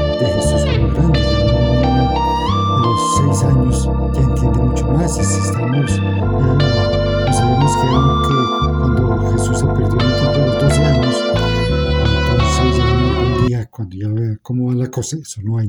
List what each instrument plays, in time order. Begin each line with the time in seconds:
Already playing: tonewheel organ F3 A3 D4, lead electric guitar D5
0.44 fingered electric bass D2
0.77 fingered electric bass C2, tonewheel organ E3 A#3 D4
0.96 fingered electric bass C2
1.15 lead electric guitar D5
1.46 fingered electric bass C2
1.84 lead electric guitar G5
2.16 lead electric guitar A#5
2.48 fingered electric bass G2, lead electric guitar D6
2.84 lead electric guitar C6
3.16 fingered electric bass G2
3.50 fingered electric bass C2
3.68 fingered electric bass C2
4.18 fingered electric bass C2
5.19 fingered electric bass G2, tonewheel organ D5
5.54 tonewheel organ E5
5.73 tonewheel organ G5
5.87 fingered electric bass G2, tonewheel organ A5
6.20 fingered electric bass G1, tonewheel organ A3 B3 F4
6.43 fingered electric bass G1
6.60 lead electric guitar D5
6.92 fingered electric bass G1
7.28 lead electric guitar G5
7.62 lead electric guitar A#5
7.94 fingered electric bass D2, lead electric guitar D6
8.31 lead electric guitar D6
8.62 fingered electric bass D2
8.97 fingered electric bass G1
9.14 fingered electric bass G1
9.64 fingered electric bass G1
10.01 lead electric guitar D5
10.66 fingered electric bass D2
10.71 lead electric guitar E5
11.03 lead electric guitar D5
11.34 fingered electric bass A1, lead electric guitar B4
11.68 fingered electric bass D2, tonewheel organ F#3 C4 E4
11.88 fingered electric bass D2
12.05 lead electric guitar B4
12.37 fingered electric bass D2, lead electric guitar F#4
13.40 fingered electric bass A1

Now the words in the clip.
de Jesús cuando grande, ya un niño a los 6 años ya entiende mucho más y si estamos, eh, no sabemos que aunque cuando Jesús se perdió en el templo a los 12 años, entonces ya uno algún día, cuando ya vea cómo va la cosa, eso no hay